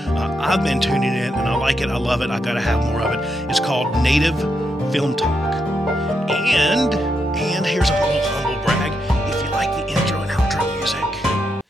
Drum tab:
CC |------|------|------|------|
RD |------|------|------|------|
SD |------|------|------|------|
BD |------|------|------|------|

CC |------|------|x-----|------|
RD |------|------|-xx-x-|xxx-x-|
SD |------|------|----o-|----o-|
BD |------|------|o-----|o-----|

CC |------|
RD |xxx-x-|
SD |----o-|
BD |o-----|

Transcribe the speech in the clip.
Uh, I've been tuning in and I like it. I love it. I got to have more of it. It's called Native Film Talk. And and here's a little humble brag. If you like the intro and outro music,